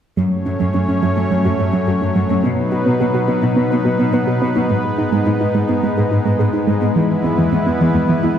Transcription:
0.17 F#2 F#3 A3 C#4 C#5
0.46 F#2 C#4
0.60 F#2 F#3
0.74 F#2 C#4
0.88 F#2 C#4
1.02 F#2 F#3
1.17 F#2 A3
1.31 F#2 F#3
1.45 F#2 F#4
1.59 F#2 C#4
1.73 F#2 F#3
1.88 F#2 F#4
2.02 F#2 C#4
2.16 F#2 F#3
2.30 F#2 A3
2.44 B2 B3 D#4 B4
2.72 B2 F#4
2.86 B2 B3
3.00 B2 F#4
3.14 B2 F#4
3.28 B2 B3
3.43 B2 D#4
3.56 B2 B3
3.71 B2 B4
3.85 B2 F#4
3.99 B2 B3
4.13 B2 B4
4.27 B2 F#4
4.42 B2 B3
4.56 B2 D#4
4.70 G#2 G#3
4.98 G#2 D#4
5.12 G#2 G#3
5.26 G#2 D#4
5.41 G#2 D#4
5.55 G#2 G#3
5.69 G#2 B3
5.83 G#2 G#3
5.97 G#2 G#4
6.11 G#2 D#4
6.25 G#2 G#3
6.39 G#2 G#4
6.53 G#2 D#4
6.67 G#2 G#3
6.82 G#2 B3
6.96 E2 E3 B3 E4 B4
7.24 E2 B3
7.38 E2 E3
7.52 E2 B3
7.67 E2 B3
7.81 E2 E3
7.95 E2 G#3
8.09 E2 E3
8.23 E2 E4

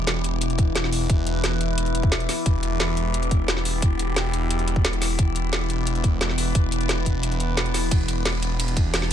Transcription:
Already playing: E1 E3 B3 E4 B4
0.07 snare, closed hi-hat
0.24 closed hi-hat
0.41 closed hi-hat
0.50 closed hi-hat
0.58 kick, closed hi-hat
0.75 snare, closed hi-hat
0.84 snare
0.93 open hi-hat
1.10 E1, kick, closed hi-hat
1.27 closed hi-hat
1.44 snare, closed hi-hat
1.61 closed hi-hat
1.78 closed hi-hat
1.86 closed hi-hat
1.95 E1, closed hi-hat
2.03 kick
2.12 snare, closed hi-hat
2.20 closed hi-hat
2.29 snare, open hi-hat
2.46 E1 G4, kick, closed hi-hat
2.63 closed hi-hat
2.80 snare, closed hi-hat
2.97 closed hi-hat
3.14 closed hi-hat
3.23 closed hi-hat
3.31 kick, closed hi-hat
3.48 snare, closed hi-hat
3.57 snare
3.65 open hi-hat
3.82 E1, kick, closed hi-hat
3.99 closed hi-hat
4.16 snare, closed hi-hat
4.33 closed hi-hat
4.50 closed hi-hat
4.59 closed hi-hat
4.68 closed hi-hat
4.76 kick
4.85 snare, closed hi-hat
4.93 closed hi-hat
5.02 snare, open hi-hat
5.19 E1 B4, kick, closed hi-hat
5.36 closed hi-hat
5.53 snare, closed hi-hat
5.70 closed hi-hat
5.87 closed hi-hat
5.95 closed hi-hat
6.04 kick, closed hi-hat
6.21 snare, closed hi-hat
6.29 snare
6.38 open hi-hat
6.55 E1, kick, closed hi-hat
6.72 closed hi-hat
6.81 closed hi-hat
6.89 snare, closed hi-hat
7.06 E1, kick, closed hi-hat
7.23 closed hi-hat
7.32 closed hi-hat
7.40 closed hi-hat
7.57 snare, closed hi-hat
7.66 closed hi-hat
7.74 snare, open hi-hat
7.91 E1 D4 G4, kick, closed hi-hat, ride
8.08 closed hi-hat, ride
8.25 snare, closed hi-hat, ride
8.43 closed hi-hat, ride
8.60 closed hi-hat, ride
8.68 closed hi-hat
8.77 kick, closed hi-hat, ride
8.94 snare, closed hi-hat, ride
9.02 snare

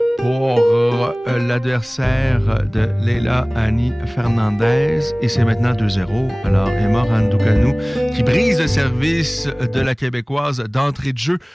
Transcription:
Already playing: C3 E4 A#4
0.18 G4
0.56 A#4
0.91 C4 G4
1.28 C4
2.03 G1 G2 G3
2.77 G2 G3
3.14 D2 D3 F4
3.50 G3
3.89 F4
4.24 G1 G2 G4
4.62 A#4
4.98 G3
5.35 G1 D3 F4
5.72 G3
6.08 F4
6.29 G4
6.44 G1 G2 B3
6.66 F4
6.82 B3
7.03 D4
7.19 G2 B3
7.39 D4
7.55 D2 D3 B3
7.95 B3
8.29 D3
8.64 G1 G2 D3
9.38 D3
9.74 G1 A2

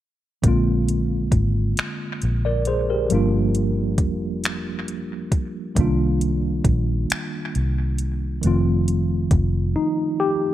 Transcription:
0.42 A#1 D3 G#3 A#3, kick, closed hi-hat
0.47 C4 F4
0.88 closed hi-hat
1.32 G#1, kick, closed hi-hat
1.77 finger snap, muted fingered electric bass stroke, closed hi-hat
2.22 A#1, closed hi-hat
2.45 A#4 D5
2.65 G#4 C5, closed hi-hat
2.90 G4 A#4
3.09 G1 F3 G3 A#3 D4, closed hi-hat
3.15 F4
3.55 closed hi-hat
3.98 F1, kick, closed hi-hat
4.44 finger snap, closed hi-hat
4.88 closed hi-hat
5.32 kick, closed hi-hat
5.75 C2 D#3 G3 A#3, kick, closed hi-hat
5.79 D4 F4
6.21 closed hi-hat
6.64 A#1, kick, closed hi-hat
7.10 finger snap, muted fingered electric bass stroke, closed hi-hat
7.55 C2, closed hi-hat
7.98 closed hi-hat
8.42 F1 D#3 F3 A3, closed hi-hat
8.46 C4 F4
8.88 closed hi-hat
9.31 F1, kick, closed hi-hat
9.76 D#4
10.20 G4

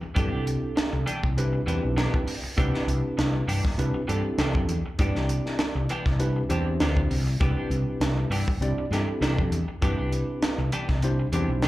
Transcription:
0.01 muted clean electric guitar stroke, muted fretless electric bass stroke
0.15 G2 E3 B3 C4 D4 E4 G4 A4, kick, closed hi-hat
0.32 C2 B3 D4 G4
0.46 muted clean electric guitar stroke, closed hi-hat
0.76 muted clean electric guitar stroke, muted fretless electric bass stroke, snare, closed hi-hat
0.93 C2, muted clean electric guitar stroke
1.06 E3 B3 D4 G4, closed hi-hat
1.23 C2, muted clean electric guitar stroke, kick
1.37 C4 D4 E4 G4 B4, closed hi-hat
1.53 muted clean electric guitar stroke
1.66 E2 E3 B3 C4 D4 E4 G4 B4, closed hi-hat
1.83 B1, muted clean electric guitar stroke
1.96 E3 B3 D4 G4, snare, closed hi-hat
2.14 kick
2.27 muted clean electric guitar stroke, open hi-hat
2.44 muted clean electric guitar stroke, muted fretless electric bass stroke
2.57 C2 E3 B3 C4 D4 E4 G4 B4, kick, closed hi-hat
2.74 B3 D4 G4, snare
2.87 C2, muted clean electric guitar stroke, closed hi-hat
3.17 C2, muted clean electric guitar stroke, snare, closed hi-hat
3.33 muted clean electric guitar stroke
3.48 G2 E3 B3 D4 G4, open hi-hat
3.64 muted clean electric guitar stroke, kick, snare
3.78 C2 C4 D4 E4 G4 B4, closed hi-hat
3.94 muted clean electric guitar stroke, muted fretless electric bass stroke
4.07 G2 E3 B3 C4 D4 E4 G4 A4, closed hi-hat
4.25 muted clean electric guitar stroke
4.38 C2 E3 B3 D4 G4, snare, closed hi-hat
4.55 G2, kick
4.68 E2, muted clean electric guitar stroke, closed hi-hat
4.85 muted fretless electric bass stroke, muted clean electric guitar stroke
4.98 G2 E3 B3 C4 D4 E4 G4 D5, kick, closed hi-hat
5.15 C2 B3 D4 G4, snare
5.29 muted clean electric guitar stroke, closed hi-hat
5.46 snare
5.59 muted fretless electric bass stroke, muted clean electric guitar stroke, snare, closed hi-hat
5.75 C2, muted clean electric guitar stroke
5.89 E3 B3 D4 G4, closed hi-hat
6.06 C2, muted clean electric guitar stroke, kick, snare
6.19 C4 D4 E4 G4 B4, closed hi-hat
6.36 muted clean electric guitar stroke
6.49 E2 E3 B3 C4 D4 E4 G4 C5, closed hi-hat
6.67 muted clean electric guitar stroke
6.80 D2 E3 B3 D4 G4, snare, closed hi-hat
6.97 kick
7.11 C2, muted clean electric guitar stroke, open hi-hat
7.27 muted clean electric guitar stroke
7.40 C2 E3 B3 C4 D4 E4 G4 B4, kick, closed hi-hat
7.57 B3 D4 G4
7.70 C2, muted clean electric guitar stroke, closed hi-hat
8.00 C2, muted clean electric guitar stroke, snare, closed hi-hat
8.18 muted clean electric guitar stroke
8.30 G2 E3 B3 D4 G4, open hi-hat
8.48 muted clean electric guitar stroke, kick
8.60 C2 C4 D4 E4 G4 D5, closed hi-hat
8.78 muted clean electric guitar stroke
8.91 G2 E3 B3 C4 D4 E4 G4 A4, snare, closed hi-hat
9.09 muted clean electric guitar stroke
9.21 C2 E3 B3 D4 G4, snare, closed hi-hat
9.38 G2, kick
9.51 E2, muted clean electric guitar stroke, closed hi-hat
9.68 muted fretless electric bass stroke, muted clean electric guitar stroke
9.82 G2 E3 B3 C4 D4 E4 G4 B4, kick, closed hi-hat
9.98 C2 B3 D4 G4
10.12 muted clean electric guitar stroke, closed hi-hat
10.42 muted fretless electric bass stroke, muted clean electric guitar stroke, snare, closed hi-hat
10.58 C2, muted clean electric guitar stroke
10.72 E3 B3 D4 G4, closed hi-hat
10.89 C2, kick, snare
11.02 C4 D4 E4 G4 C5, closed hi-hat
11.19 muted clean electric guitar stroke
11.32 E2 E3 B3 C4 D4 E4 G4 C5, closed hi-hat
11.48 B1, muted clean electric guitar stroke
11.62 E3 B3 D4 G4, snare, closed hi-hat

